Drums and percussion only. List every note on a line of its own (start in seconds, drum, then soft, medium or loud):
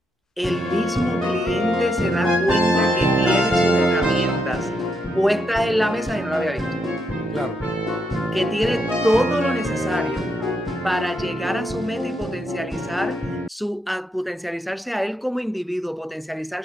0.44 concert bass drum medium
0.44 snare medium
0.44 crash medium
0.69 snare medium
0.96 concert bass drum medium
0.96 snare medium
1.21 snare medium
1.47 concert bass drum medium
1.72 snare medium
1.98 concert bass drum medium
1.98 snare medium
2.11 snare medium
2.24 snare medium
2.49 concert bass drum medium
2.49 snare medium
2.49 crash soft
2.75 snare medium
3.00 concert bass drum medium
3.00 snare loud
3.25 snare medium
3.51 concert bass drum medium
3.77 snare medium
4.02 concert bass drum medium
4.02 snare medium
4.15 snare medium
4.28 snare medium
4.53 concert bass drum medium
4.53 snare medium
4.53 crash soft
4.78 snare medium
4.92 snare soft
5.04 concert bass drum medium
5.30 snare soft
5.55 concert bass drum medium
5.81 snare medium
6.06 concert bass drum medium
6.06 snare medium
6.32 snare soft
6.58 concert bass drum medium
6.58 snare medium
6.83 snare medium
6.96 snare soft
7.09 concert bass drum medium
7.35 snare medium
7.60 concert bass drum medium
7.86 snare medium
8.11 concert bass drum medium
8.11 snare medium
8.36 snare medium
8.62 concert bass drum medium
8.62 snare medium
8.62 crash soft
8.88 snare medium
9.01 snare medium
9.13 concert bass drum medium
9.40 snare medium
9.65 concert bass drum medium
9.90 snare medium
10.16 concert bass drum medium
10.16 snare medium
10.42 snare medium
10.67 concert bass drum medium
10.67 snare medium
10.92 snare medium
11.06 snare soft
11.18 concert bass drum medium
11.44 snare soft
11.69 concert bass drum medium
11.69 snare medium
12.21 concert bass drum medium
12.21 snare medium
12.71 concert bass drum medium
12.71 snare medium
12.71 crash soft
12.97 snare medium
13.10 snare soft
13.23 concert bass drum medium